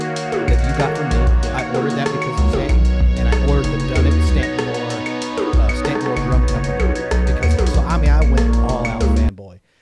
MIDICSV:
0, 0, Header, 1, 4, 480
1, 0, Start_track
1, 0, Tempo, 631579
1, 125, Time_signature, 4, 2, 24, 8
1, 7060, End_track
2, 0, Start_track
2, 0, Title_t, "Analog synth pad"
2, 0, Program_c, 0, 89
2, 0, Note_on_c, 0, 51, 79
2, 0, Note_on_c, 0, 58, 89
2, 0, Note_on_c, 0, 66, 93
2, 0, Note_on_c, 0, 73, 85
2, 2044, Note_off_c, 0, 51, 0
2, 2044, Note_off_c, 0, 58, 0
2, 2045, Note_on_c, 0, 47, 83
2, 2300, Note_on_c, 0, 63, 87
2, 2399, Note_on_c, 0, 59, 78
2, 3249, Note_off_c, 0, 66, 0
2, 5885, Note_off_c, 0, 47, 0
2, 5885, Note_on_c, 0, 46, 95
2, 5886, Note_off_c, 0, 59, 0
2, 5969, Note_on_c, 0, 58, 83
2, 6766, Note_off_c, 0, 63, 0
2, 6991, Note_on_c, 0, 68, 76
2, 7060, Note_off_c, 0, 46, 0
2, 7060, Note_off_c, 0, 58, 0
2, 7060, Note_off_c, 0, 68, 0
2, 7060, Note_off_c, 0, 73, 0
2, 7060, End_track
3, 0, Start_track
3, 0, Title_t, "Analog synth bass"
3, 0, Program_c, 1, 38
3, 844, Note_on_c, 1, 34, 103
3, 1023, Note_off_c, 1, 34, 0
3, 1805, Note_on_c, 1, 37, 92
3, 1894, Note_off_c, 1, 37, 0
3, 1925, Note_on_c, 1, 30, 94
3, 2015, Note_off_c, 1, 30, 0
3, 2044, Note_on_c, 1, 35, 99
3, 2716, Note_off_c, 1, 35, 0
3, 2765, Note_on_c, 1, 30, 101
3, 2944, Note_off_c, 1, 30, 0
3, 3004, Note_on_c, 1, 39, 90
3, 3245, Note_on_c, 1, 35, 86
3, 3256, Note_off_c, 1, 39, 0
3, 3334, Note_off_c, 1, 35, 0
3, 4684, Note_on_c, 1, 30, 102
3, 4864, Note_off_c, 1, 30, 0
3, 4925, Note_on_c, 1, 30, 83
3, 5104, Note_off_c, 1, 30, 0
3, 5164, Note_on_c, 1, 35, 106
3, 5254, Note_off_c, 1, 35, 0
3, 5404, Note_on_c, 1, 35, 97
3, 5584, Note_off_c, 1, 35, 0
3, 5644, Note_on_c, 1, 39, 83
3, 5734, Note_off_c, 1, 39, 0
3, 5764, Note_on_c, 1, 35, 82
3, 5854, Note_off_c, 1, 35, 0
3, 5884, Note_on_c, 1, 34, 99
3, 6556, Note_off_c, 1, 34, 0
3, 6605, Note_on_c, 1, 29, 103
3, 6784, Note_off_c, 1, 29, 0
3, 6844, Note_on_c, 1, 37, 91
3, 7060, Note_off_c, 1, 37, 0
3, 7060, End_track
4, 0, Start_track
4, 0, Title_t, "Drums"
4, 5, Note_on_c, 9, 42, 40
4, 81, Note_off_c, 9, 42, 0
4, 124, Note_on_c, 9, 42, 87
4, 200, Note_off_c, 9, 42, 0
4, 245, Note_on_c, 9, 42, 38
4, 245, Note_on_c, 9, 48, 97
4, 321, Note_off_c, 9, 42, 0
4, 321, Note_off_c, 9, 48, 0
4, 364, Note_on_c, 9, 36, 105
4, 365, Note_on_c, 9, 42, 57
4, 365, Note_on_c, 9, 75, 77
4, 405, Note_off_c, 9, 42, 0
4, 405, Note_on_c, 9, 42, 49
4, 440, Note_off_c, 9, 36, 0
4, 441, Note_off_c, 9, 75, 0
4, 445, Note_off_c, 9, 42, 0
4, 445, Note_on_c, 9, 42, 39
4, 485, Note_off_c, 9, 42, 0
4, 485, Note_on_c, 9, 42, 37
4, 525, Note_off_c, 9, 42, 0
4, 525, Note_on_c, 9, 42, 26
4, 565, Note_off_c, 9, 42, 0
4, 565, Note_on_c, 9, 42, 22
4, 606, Note_off_c, 9, 42, 0
4, 606, Note_on_c, 9, 37, 120
4, 606, Note_on_c, 9, 42, 92
4, 682, Note_off_c, 9, 37, 0
4, 682, Note_off_c, 9, 42, 0
4, 725, Note_on_c, 9, 42, 38
4, 801, Note_off_c, 9, 42, 0
4, 845, Note_on_c, 9, 42, 64
4, 921, Note_off_c, 9, 42, 0
4, 964, Note_on_c, 9, 36, 81
4, 965, Note_on_c, 9, 42, 38
4, 1040, Note_off_c, 9, 36, 0
4, 1041, Note_off_c, 9, 42, 0
4, 1085, Note_on_c, 9, 42, 88
4, 1161, Note_off_c, 9, 42, 0
4, 1206, Note_on_c, 9, 42, 38
4, 1206, Note_on_c, 9, 75, 54
4, 1282, Note_off_c, 9, 42, 0
4, 1282, Note_off_c, 9, 75, 0
4, 1326, Note_on_c, 9, 42, 36
4, 1326, Note_on_c, 9, 48, 88
4, 1402, Note_off_c, 9, 42, 0
4, 1402, Note_off_c, 9, 48, 0
4, 1445, Note_on_c, 9, 42, 38
4, 1521, Note_off_c, 9, 42, 0
4, 1565, Note_on_c, 9, 37, 116
4, 1565, Note_on_c, 9, 42, 90
4, 1641, Note_off_c, 9, 37, 0
4, 1641, Note_off_c, 9, 42, 0
4, 1685, Note_on_c, 9, 42, 39
4, 1685, Note_on_c, 9, 75, 79
4, 1761, Note_off_c, 9, 42, 0
4, 1761, Note_off_c, 9, 75, 0
4, 1805, Note_on_c, 9, 42, 60
4, 1881, Note_off_c, 9, 42, 0
4, 1925, Note_on_c, 9, 42, 38
4, 1925, Note_on_c, 9, 48, 99
4, 2001, Note_off_c, 9, 42, 0
4, 2001, Note_off_c, 9, 48, 0
4, 2044, Note_on_c, 9, 36, 80
4, 2046, Note_on_c, 9, 42, 87
4, 2046, Note_on_c, 9, 75, 55
4, 2120, Note_off_c, 9, 36, 0
4, 2122, Note_off_c, 9, 42, 0
4, 2122, Note_off_c, 9, 75, 0
4, 2165, Note_on_c, 9, 42, 39
4, 2241, Note_off_c, 9, 42, 0
4, 2284, Note_on_c, 9, 36, 100
4, 2360, Note_off_c, 9, 36, 0
4, 2406, Note_on_c, 9, 42, 38
4, 2482, Note_off_c, 9, 42, 0
4, 2526, Note_on_c, 9, 37, 113
4, 2526, Note_on_c, 9, 42, 94
4, 2526, Note_on_c, 9, 75, 56
4, 2602, Note_off_c, 9, 37, 0
4, 2602, Note_off_c, 9, 42, 0
4, 2602, Note_off_c, 9, 75, 0
4, 2646, Note_on_c, 9, 42, 38
4, 2722, Note_off_c, 9, 42, 0
4, 2766, Note_on_c, 9, 42, 66
4, 2842, Note_off_c, 9, 42, 0
4, 2886, Note_on_c, 9, 42, 40
4, 2962, Note_off_c, 9, 42, 0
4, 3006, Note_on_c, 9, 42, 90
4, 3006, Note_on_c, 9, 48, 100
4, 3006, Note_on_c, 9, 75, 83
4, 3082, Note_off_c, 9, 42, 0
4, 3082, Note_off_c, 9, 48, 0
4, 3082, Note_off_c, 9, 75, 0
4, 3125, Note_on_c, 9, 42, 38
4, 3201, Note_off_c, 9, 42, 0
4, 3246, Note_on_c, 9, 42, 35
4, 3322, Note_off_c, 9, 42, 0
4, 3366, Note_on_c, 9, 42, 39
4, 3366, Note_on_c, 9, 75, 54
4, 3442, Note_off_c, 9, 42, 0
4, 3442, Note_off_c, 9, 75, 0
4, 3485, Note_on_c, 9, 37, 114
4, 3485, Note_on_c, 9, 42, 92
4, 3561, Note_off_c, 9, 37, 0
4, 3561, Note_off_c, 9, 42, 0
4, 3605, Note_on_c, 9, 42, 39
4, 3681, Note_off_c, 9, 42, 0
4, 3726, Note_on_c, 9, 42, 63
4, 3802, Note_off_c, 9, 42, 0
4, 3845, Note_on_c, 9, 42, 39
4, 3845, Note_on_c, 9, 75, 54
4, 3921, Note_off_c, 9, 42, 0
4, 3921, Note_off_c, 9, 75, 0
4, 3965, Note_on_c, 9, 42, 93
4, 4041, Note_off_c, 9, 42, 0
4, 4085, Note_on_c, 9, 42, 42
4, 4085, Note_on_c, 9, 48, 99
4, 4161, Note_off_c, 9, 42, 0
4, 4161, Note_off_c, 9, 48, 0
4, 4205, Note_on_c, 9, 36, 102
4, 4205, Note_on_c, 9, 42, 64
4, 4281, Note_off_c, 9, 36, 0
4, 4281, Note_off_c, 9, 42, 0
4, 4325, Note_on_c, 9, 42, 39
4, 4325, Note_on_c, 9, 75, 81
4, 4401, Note_off_c, 9, 42, 0
4, 4401, Note_off_c, 9, 75, 0
4, 4445, Note_on_c, 9, 37, 111
4, 4445, Note_on_c, 9, 42, 95
4, 4521, Note_off_c, 9, 37, 0
4, 4521, Note_off_c, 9, 42, 0
4, 4525, Note_on_c, 9, 37, 93
4, 4565, Note_on_c, 9, 42, 41
4, 4601, Note_off_c, 9, 37, 0
4, 4605, Note_on_c, 9, 37, 71
4, 4641, Note_off_c, 9, 42, 0
4, 4681, Note_off_c, 9, 37, 0
4, 4685, Note_on_c, 9, 42, 68
4, 4685, Note_on_c, 9, 75, 57
4, 4761, Note_off_c, 9, 42, 0
4, 4761, Note_off_c, 9, 75, 0
4, 4804, Note_on_c, 9, 36, 83
4, 4805, Note_on_c, 9, 42, 40
4, 4880, Note_off_c, 9, 36, 0
4, 4881, Note_off_c, 9, 42, 0
4, 4925, Note_on_c, 9, 42, 97
4, 5001, Note_off_c, 9, 42, 0
4, 5046, Note_on_c, 9, 42, 41
4, 5122, Note_off_c, 9, 42, 0
4, 5165, Note_on_c, 9, 42, 38
4, 5165, Note_on_c, 9, 48, 85
4, 5165, Note_on_c, 9, 75, 57
4, 5241, Note_off_c, 9, 42, 0
4, 5241, Note_off_c, 9, 48, 0
4, 5241, Note_off_c, 9, 75, 0
4, 5286, Note_on_c, 9, 42, 41
4, 5362, Note_off_c, 9, 42, 0
4, 5405, Note_on_c, 9, 37, 117
4, 5405, Note_on_c, 9, 42, 98
4, 5481, Note_off_c, 9, 37, 0
4, 5481, Note_off_c, 9, 42, 0
4, 5525, Note_on_c, 9, 42, 40
4, 5601, Note_off_c, 9, 42, 0
4, 5645, Note_on_c, 9, 42, 54
4, 5645, Note_on_c, 9, 75, 81
4, 5705, Note_off_c, 9, 42, 0
4, 5705, Note_on_c, 9, 42, 65
4, 5721, Note_off_c, 9, 75, 0
4, 5765, Note_off_c, 9, 42, 0
4, 5765, Note_on_c, 9, 42, 76
4, 5765, Note_on_c, 9, 48, 97
4, 5825, Note_off_c, 9, 42, 0
4, 5825, Note_on_c, 9, 42, 85
4, 5841, Note_off_c, 9, 48, 0
4, 5884, Note_on_c, 9, 36, 85
4, 5885, Note_off_c, 9, 42, 0
4, 5885, Note_on_c, 9, 42, 96
4, 5960, Note_off_c, 9, 36, 0
4, 5961, Note_off_c, 9, 42, 0
4, 6005, Note_on_c, 9, 42, 42
4, 6081, Note_off_c, 9, 42, 0
4, 6124, Note_on_c, 9, 36, 109
4, 6125, Note_on_c, 9, 42, 68
4, 6200, Note_off_c, 9, 36, 0
4, 6201, Note_off_c, 9, 42, 0
4, 6245, Note_on_c, 9, 42, 39
4, 6245, Note_on_c, 9, 75, 54
4, 6321, Note_off_c, 9, 42, 0
4, 6321, Note_off_c, 9, 75, 0
4, 6365, Note_on_c, 9, 37, 124
4, 6365, Note_on_c, 9, 42, 99
4, 6441, Note_off_c, 9, 37, 0
4, 6441, Note_off_c, 9, 42, 0
4, 6485, Note_on_c, 9, 42, 41
4, 6561, Note_off_c, 9, 42, 0
4, 6605, Note_on_c, 9, 42, 68
4, 6681, Note_off_c, 9, 42, 0
4, 6725, Note_on_c, 9, 42, 43
4, 6725, Note_on_c, 9, 75, 85
4, 6801, Note_off_c, 9, 42, 0
4, 6801, Note_off_c, 9, 75, 0
4, 6845, Note_on_c, 9, 42, 97
4, 6845, Note_on_c, 9, 48, 95
4, 6921, Note_off_c, 9, 42, 0
4, 6921, Note_off_c, 9, 48, 0
4, 6965, Note_on_c, 9, 42, 42
4, 7041, Note_off_c, 9, 42, 0
4, 7060, End_track
0, 0, End_of_file